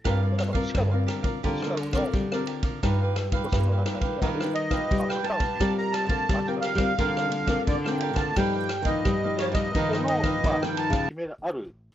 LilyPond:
<<
  \new Staff \with { instrumentName = "Accordion" } { \time 4/4 \key g \minor \tempo 4 = 87 r1 | r2 r8 dis''8. g''16 a''8~ | a''16 bes''16 a''8. g''16 f''4. d''16 g''8 a''16 | g''8. dis''8. cis''16 dis''8. dis''8. g''16 a''8 | }
  \new Staff \with { instrumentName = "Cavaquinho" } { \time 4/4 \key g \minor <g' bes' d'' f''>16 <bes' d'' f''>16 r16 <bes' d'' f''>8 <bes' d'' f''>16 <g' bes' d'' f''>16 <bes' d'' f''>16 <g' bes' d'' f''>16 <bes' d'' f''>16 r16 <bes' d'' f''>8 <bes' d'' f''>16 <g' bes' d'' f''>16 <bes' d'' f''>16 | <dis' g' b' f''>16 <g' b' f''>16 r16 <g' b' f''>8 <g' b' f''>16 <dis' g' b' f''>16 <g' b' f''>16 <dis' g' b' f''>16 <g' b' f''>16 r16 <g' b' f''>8 <g' b' f''>16 <dis' g' b' f''>16 <g' b' f''>16 | <g' bes' d'' f''>16 <bes' d'' f''>16 r16 <bes' d'' f''>8 <bes' d'' f''>16 <g' bes' d'' f''>8 <g' bes' d'' f''>16 <bes' d'' f''>16 r16 <bes' d'' f''>8 <bes' d'' f''>16 <g' bes' d'' f''>16 <bes' d'' f''>16 | <dis' g' b' f''>16 <g' b' f''>16 r16 <g' b' f''>8 <g' b' f''>16 <dis' g' b' f''>8 <dis' g' b' f''>16 <g' b'>16 r16 <g' b' f''>8 <g' b' f''>16 <dis' g' b' f''>16 <g' b' f''>16 | }
  \new Staff \with { instrumentName = "Nylon-string guitar" } { \time 4/4 \key g \minor << { <c' f' bes'>8. <c' f' bes'>8 <c' f' bes'>8 <c' f' bes'>16 <c' f' bes'>8 r16 <c' f' bes'>8 <c' f' bes'>8. | <dis' f' b'>8. <dis' f' b'>8. <dis' f' b'>8 <dis' f' b'>8 r16 <dis' f' b'>8. <dis' f' b'>16 r16 | <c' f' bes'>8. <c' f' bes'>8 <c' f' bes'>8 <c' f' bes'>16 <c' f' bes'>8. <c' f' bes'>8 <c' f' bes'>8. | <f b dis'>8 r16 <f b dis'>8 <f b dis'>8 <f b dis'>16 <f b dis'>8 r16 <f b dis'>8 <f b dis'>8. | } \\ { g4 d4 g4 d4 | g4 g4 g4 g4 | g4 d4 g4 d4 | g,4 g,4 g,4 g,4 | } >> }
  \new Staff \with { instrumentName = "Nylon-string guitar" } { \clef bass \time 4/4 \key g \minor g,4 g,8 r8 d4 g8 r8 | g,4 g,8 r8 dis4 g8 r8 | g8. d16 g8. g16 d4 d8. d16 | g8. dis16 g8. g16 dis4 dis8. cis16 | }
  \new DrumStaff \with { instrumentName = "Drums" } \drummode { \time 4/4 <bd cymr ss>8 <cymr ss>16 <bd cymr>16 <bd cymr ss>8 <cymr ss>16 <bd cymr>16 <bd cymr>16 ss16 cymr16 <bd cymr ss>16 <bd cymr>16 ss16 cymr16 <bd cymr>16 | <bd cymr ss>8 <cymr ss>16 <bd cymr>16 <bd cymr ss>8 <cymr ss>16 <bd cymr>16 <bd cymr>16 ss16 cymr16 <bd cymr ss>16 <bd cymr>16 ss16 cymr16 <bd cymr>16 | <bd cymr ss>8 <cymr ss>16 <bd cymr>16 <bd cymr ss>8 <cymr ss>16 <bd cymr ss>16 <bd cymr>16 ss16 cymr16 <bd cymr ss>16 <bd cymr>16 ss16 cymr16 <bd cymr ss>16 | <bd cymr ss>8 <cymr ss>16 <bd cymr>16 <bd cymr ss>8 <cymr ss>16 <bd cymr ss>16 <bd cymr>16 ss16 cymr16 <bd cymr ss>16 <bd cymr>16 ss16 cymr16 <bd cymr ss>16 | }
>>